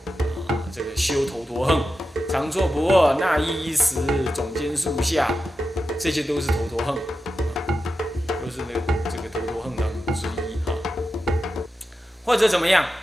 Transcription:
0.07 djembe slap, high conga
0.20 bombo low, cowbell, djembe slap
0.36 high conga, djembe tone
0.49 bombo rim, djembe slap, low conga, djembe bass
0.67 high conga
0.80 cowbell, djembe slap
0.97 bombo low, djembe slap, djembe tone
1.09 cowbell, djembe slap
1.26 high conga
1.39 djembe slap
1.56 djembe slap, djembe tone
1.69 bombo rim, bombo low, cowbell, djembe tone, high conga, low conga, djembe bass
1.86 djembe slap, high conga
2.00 djembe slap
2.16 cowbell, djembe slap, djembe tone
2.29 bombo rim, djembe tone
2.46 djembe slap, high conga
2.59 bombo low, cowbell, djembe slap
2.76 high conga, djembe tone
2.89 bombo rim, djembe tone, low conga, djembe bass
3.06 djembe slap, high conga
3.19 cowbell, djembe slap
3.36 bombo low, djembe slap, djembe tone
3.38 djembe tone
3.48 cowbell, djembe slap
3.67 high conga
3.79 djembe slap
3.96 djembe slap, djembe tone
4.08 bombo rim, bombo low, cowbell, high conga, djembe tone, djembe bass, low conga
4.25 djembe slap, high conga
4.38 djembe slap, djembe tone
4.55 cowbell, djembe slap, djembe tone
4.56 djembe tone
4.70 bombo rim
4.85 djembe slap, high conga, djembe tone
4.98 bombo low, djembe slap
5.15 djembe tone, high conga
5.29 bombo rim, djembe tone, djembe bass, low conga
5.45 djembe slap, high conga
5.59 cowbell, djembe slap, djembe tone
5.76 bombo low, djembe slap, djembe tone
5.89 cowbell, djembe slap
6.06 djembe tone, high conga
6.20 djembe slap
6.37 djembe slap, djembe tone
6.49 bombo rim, bombo low, cowbell, djembe slap, djembe bass, low conga
6.66 djembe slap, high conga
6.79 bombo rim, djembe slap
6.96 cowbell
7.09 djembe slap, high conga
7.26 djembe slap, high conga
7.39 bombo low, cowbell, djembe slap
7.56 djembe slap, djembe tone
7.68 bombo rim, high conga, djembe bass, low conga
7.85 djembe slap, high conga
7.99 bombo rim, cowbell, djembe slap
8.15 bombo low, djembe tone, high conga
8.29 cowbell, djembe slap
8.47 high conga
8.59 bombo rim, djembe slap, high conga
8.75 bombo rim, djembe slap, djembe tone
8.88 bombo rim, bombo low, cowbell, high conga, djembe bass, low conga
9.05 djembe slap, high conga
9.18 djembe slap
9.35 cowbell, djembe slap, djembe tone
9.48 bombo rim, djembe slap
9.65 djembe slap, high conga
9.78 bombo low, cowbell, djembe slap
9.95 djembe tone, high conga
10.07 bombo rim, djembe bass, low conga
10.24 djembe slap, high conga
10.37 cowbell, djembe slap, djembe tone
10.54 bombo low, djembe slap, djembe tone
10.67 cowbell, djembe slap, djembe bass
10.85 djembe slap, high conga
10.97 djembe slap, djembe tone
11.14 djembe slap, djembe tone
11.27 bombo rim, bombo low, cowbell, high conga, djembe bass, low conga
11.44 djembe slap, high conga
11.56 djembe slap, djembe tone

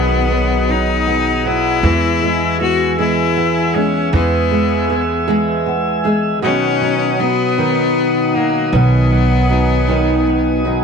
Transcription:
Already playing: B1 B2 D#3 F#3 B3 D#4 G#4 B4 D#5 F#5 D#6
0.29 F#3 B3 D#4 B4
0.68 B2 D#3 F#3 B3 D#4 B4
1.07 B3
1.45 F#3 B3 E4 B4
1.83 E2 E3 G#3 B3 E4 G#4 E5 G#5 E6
2.22 G#3
2.60 G#3 B3 E4 F#4 G#4
2.98 E3 G#3 B3 E4 G#4
3.36 B3
3.74 G#3 B3 C#4 E4 G#4
4.13 E2 E3 G#3 B3 E4 G#4
4.51 G#3
4.89 G#3 B3 E4 G#4
5.28 E3 G#3 B3 E4 G#4
5.66 B3
6.04 G#3 B3 E4 G#4
6.42 B1 B2 D#3 F#3 B3 C#4 D#4 F#4 B4 D#5 F#5 D#6
6.81 F#3
7.19 F#3 B3 D#4 B4
7.58 B2 D#3 F#3 B3 D#4 B4
8.35 F#3 A#3 D#4
8.73 B1 B2 D#3 F#3 B3 D#4 B4 G#5
9.12 F#3
9.49 F#3 B3 D#4 B4
9.87 B2 D#3 F#3 B3 D#4 B4
10.27 B3
10.65 F#3 B3 D#4 B4

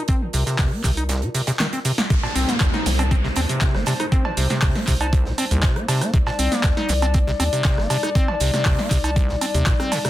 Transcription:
Already playing: F4 A#4 D5 A5
0.08 C4, kick, closed hi-hat, shaker
0.21 D#3
0.33 C2 C3, closed hi-hat, open hi-hat, shaker
0.46 C3, snare, closed hi-hat, shaker
0.58 D#2 C3, kick, snare, clap, closed hi-hat, open hi-hat, shaker
0.72 A#3
0.84 C2 C3, kick, clap, closed hi-hat, open hi-hat, shaker
0.97 D#4, closed hi-hat, shaker
1.09 C2, snare, closed hi-hat, shaker
1.22 C3, closed hi-hat
1.34 C3, snare, closed hi-hat, open hi-hat, shaker
1.47 C3, snare, closed hi-hat, shaker
1.59 D#3, snare, clap, closed hi-hat, shaker
1.73 C4, snare, closed hi-hat
1.85 C3, snare, closed hi-hat, open hi-hat, shaker
1.98 A#3, snare, closed hi-hat, shaker
2.10 C2 C3 G3 D#4 C5, kick, closed hi-hat, downlifter, shaker
2.23 A#2, snare, cowbell
2.35 C2 C4, closed hi-hat, open hi-hat, shaker
2.48 A#3, snare, closed hi-hat, shaker
2.60 D#2 C3, kick, snare, clap, closed hi-hat, cowbell, shaker
2.74 D#4, snare
2.86 C2 C3, closed hi-hat, open hi-hat, shaker
2.99 C4, closed hi-hat, cowbell, shaker
3.11 C4, kick, closed hi-hat, shaker
3.24 C3, snare
3.36 D#2 C4, closed hi-hat, open hi-hat, cowbell, shaker
3.49 C3, closed hi-hat, shaker
3.61 C3, kick, snare, clap, closed hi-hat, shaker
3.75 G1 A#3, cross-stick, snare
3.86 C3, closed hi-hat, open hi-hat, cowbell, shaker
4.00 D#4, cross-stick, closed hi-hat, shaker
4.12 C4, kick, closed hi-hat, shaker
4.25 D#3, cowbell
4.37 C2 C3, closed hi-hat, open hi-hat, shaker
4.50 C3, snare, closed hi-hat, shaker
4.62 D#2 C3, kick, snare, clap, closed hi-hat, open hi-hat, cowbell, shaker
4.75 A#3, snare
4.87 C2 C3, kick, clap, closed hi-hat, open hi-hat, shaker
5.01 D#4, closed hi-hat, cowbell, shaker
5.13 C2, kick, closed hi-hat, shaker
5.25 C3, snare
5.38 C4, closed hi-hat, open hi-hat, cowbell, shaker
5.51 C2 D#2, closed hi-hat, shaker
5.62 C3, kick, snare, clap, closed hi-hat, shaker
5.76 A#3, cross-stick, closed hi-hat
5.88 C3, snare, closed hi-hat, open hi-hat, cowbell, shaker
6.01 A#3, cross-stick, snare, closed hi-hat, shaker
6.14 C2 C3 D5, kick, closed hi-hat, shaker
6.26 A#2, snare, cowbell
6.39 C2 C4, closed hi-hat, open hi-hat, shaker
6.52 A#3, snare, closed hi-hat, shaker
6.63 D#2 C3, kick, snare, clap, closed hi-hat, cowbell, shaker
6.77 D#4, snare
6.89 C2 C3, closed hi-hat, open hi-hat, shaker
7.02 C4, closed hi-hat, cowbell, shaker
7.14 C4, kick, closed hi-hat, shaker
7.27 C3, snare
7.40 D#2 C4, closed hi-hat, open hi-hat, cowbell, shaker
7.53 C3, closed hi-hat, shaker
7.64 C3, kick, snare, clap, closed hi-hat, shaker
7.78 G1 A#3, cross-stick, snare
7.90 C3, closed hi-hat, open hi-hat, cowbell, shaker
8.03 D#4, cross-stick, closed hi-hat, shaker
8.15 C4, kick, closed hi-hat, shaker
8.28 D#3, cowbell
8.40 C2 C3, closed hi-hat, open hi-hat, shaker
8.54 C3, snare, closed hi-hat, shaker
8.65 D#2 C3, kick, snare, clap, closed hi-hat, open hi-hat, cowbell, shaker
8.79 A#3, snare
8.90 C2 C3, kick, clap, closed hi-hat, open hi-hat, shaker
9.04 D#4, closed hi-hat, cowbell, shaker
9.16 C2, kick, closed hi-hat, shaker
9.29 C3, snare
9.41 C4, closed hi-hat, open hi-hat, cowbell, shaker
9.54 D#2 C3, closed hi-hat, shaker
9.66 A#2, kick, snare, clap, closed hi-hat, shaker
9.80 C4, cross-stick, closed hi-hat
9.92 C3, snare, closed hi-hat, open hi-hat, cowbell, shaker
10.04 C3, cross-stick, snare, closed hi-hat, shaker

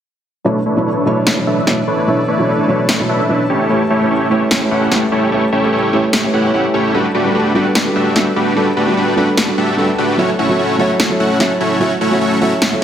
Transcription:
0.45 B2 E3 F#3 A3 B3 C#4 D4 E4 A4 B4 C#5
0.66 A3 D4 E4 B4 C#5
0.76 B2 F#3 A3 D4 E4 C#5
0.86 A3 D4 E4 B4 C#5
1.05 B2 F#3 A3 D4 E4 B4 C#5
1.27 A3 D4 E4 B4 C#5, snare
1.37 B2 F#3 A3 D4 E4 C#5
1.47 A3 D4 E4 B4 E5
1.66 B2 F#3 A3 D4 E4 B4 C#5 E5, snare
1.88 A3 D4 E4 B4 C#5
2.07 B2 F#3 A3 D4 E4 B4 C#5
2.28 A3 D4 E4 B4 C#5
2.38 B2 F#3 A3 D4 E4 C#5
2.48 A3 D4 E4 B4 C#5
2.67 B2 F#3 A3 D4 E4 B4 C#5
2.89 A3 D4 E4 B4 C#5, snare
2.99 B2 F#3 A3 D4 E4 C#5
3.09 A3 D4 E4 B4 E5
3.28 B2 F#3 A3 D4 E4 B4 C#5 E5
3.50 G3 A3 C#4 E4 G4 C#5
3.69 A3 C#4 E4 G4 B4 C#5
3.90 A3 C#4 E4 G4 C#5
4.01 A3 E4 G4 B4 C#5
4.11 A3 C#4 E4 G4 C#5
4.30 A3 C#4 E4 G4 B4 C#5
4.51 A3 C#4 E4 G4 C#5, snare
4.61 A3 E4 G4 B4 C#5
4.71 A3 C#4 E4 G4 F#5
4.90 A3 C#4 E4 G4 B4 C#5 F#5, snare
5.12 A3 C#4 E4 G4 C#5
5.31 A3 C#4 E4 G4 B4 C#5
5.52 A3 C#4 E4 G4 C#5
5.63 A3 E4 G4 B4 C#5
5.73 A3 C#4 E4 G4 C#5
5.92 A3 C#4 E4 G4 B4 C#5
6.13 A3 C#4 E4 G4 C#5, snare
6.23 A3 E4 G4 B4 C#5
6.33 A3 C#4 E4 G4 F#5
6.44 A3 E4 G4 B4 C#5
6.53 A3 C#4 E4 G4 B4 C#5 F#5
6.74 A3 C#4 E4 G4 C#5
6.93 G3 A3 B3 D4 F#4 G4 A4 B4
7.14 A3 D4 F#4 G4 B4
7.25 G3 D4 F#4 A4 B4
7.35 A3 D4 F#4 G4 B4
7.54 G3 A3 D4 F#4 G4 A4 B4
7.75 A3 D4 F#4 G4 B4, snare
7.86 G3 D4 F#4 A4 B4
7.96 A3 D4 F#4 G4 E5
8.15 G3 A3 D4 F#4 G4 A4 B4 E5, snare
8.36 A3 D4 F#4 G4 B4
8.55 G3 A3 D4 F#4 G4 A4 B4
8.77 A3 D4 F#4 G4 B4
8.87 G3 D4 F#4 A4 B4
8.97 A3 D4 F#4 G4 B4
9.16 G3 A3 D4 F#4 G4 A4 B4
9.37 A3 D4 F#4 G4 B4, snare
9.48 G3 D4 F#4 A4 B4
9.58 A3 D4 F#4 G4 E5
9.77 G3 A3 D4 F#4 G4 A4 B4 E5
9.98 A3 D4 F#4 G4 B4
10.18 F#3 A3 C#4 E4 F#4 A4 C#5 E5
10.39 A3 C#4 E4 F#4 C#5
10.49 F#3 F#4 A4 C#5 E5
10.59 A3 C#4 E4 F#4 C#5
10.78 F#3 A3 C#4 E4 F#4 A4 C#5 E5
11.00 A3 C#4 E4 F#4 C#5, snare
11.10 F#3 F#4 A4 C#5 E5
11.20 A3 C#4 E4 F#4 F#5
11.39 F#3 A3 C#4 E4 F#4 A4 C#5 E5 F#5, snare
11.60 A3 C#4 E4 F#4 C#5
11.80 F#3 A3 C#4 E4 F#4 A4 C#5 E5
12.01 A3 C#4 E4 F#4 C#5
12.11 F#3 F#4 A4 C#5 E5
12.21 A3 C#4 E4 F#4 C#5
12.40 F#3 A3 C#4 E4 F#4 A4 C#5 E5
12.62 A3 C#4 E4 F#4 C#5, snare
12.72 F#3 F#4 A4 C#5 E5

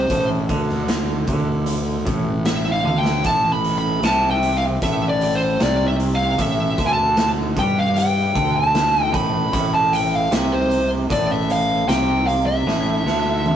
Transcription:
Already playing: C5
0.10 A1 A2, kick, closed hi-hat
0.49 D2 D3, kick, closed hi-hat
0.69 snare
0.88 snare, closed hi-hat
1.27 D2 D3, kick, closed hi-hat
1.66 closed hi-hat
2.06 A1 A2, kick, closed hi-hat
2.45 E5, snare, closed hi-hat
2.72 F5
2.84 D2 D3, high tom
2.98 G5
3.05 snare
3.24 A1 A2 A5, kick, closed hi-hat
3.52 B5
3.64 closed hi-hat
3.78 B5
4.02 C2 C3 A5, snare, closed hi-hat
4.31 G5
4.43 closed hi-hat
4.57 F5
4.82 A1 A2 E5, kick, closed hi-hat
5.09 D5
5.21 closed hi-hat
5.35 C5
5.60 C2 C3 D5, snare, closed hi-hat
5.88 E5
6.00 closed hi-hat
6.15 F5
6.38 A1 A2 E5, kick, closed hi-hat
6.78 D2 D3, kick, closed hi-hat
6.86 G#5
6.93 A5
7.17 snare, closed hi-hat
7.56 G2 G3 G5, kick, closed hi-hat
7.79 F5
7.96 G5, closed hi-hat
8.35 D2 D3, kick, closed hi-hat
8.56 A5
8.75 snare, closed hi-hat
9.03 G5
9.13 A1 A2 B5, kick, closed hi-hat
9.52 A1 A2 B5, kick, closed hi-hat
9.75 A5
9.93 G5, closed hi-hat
10.15 F5
10.31 C2 C3 E5, snare, closed hi-hat
10.53 C5
10.71 closed hi-hat
11.10 A1 A2 D5, kick, closed hi-hat
11.31 E5
11.50 F5, closed hi-hat
11.88 C2 C3 G5, snare, closed hi-hat
12.27 F5, closed hi-hat
12.46 E5
12.66 A1 A2, snare
13.05 D2 D3, snare
13.46 high tom

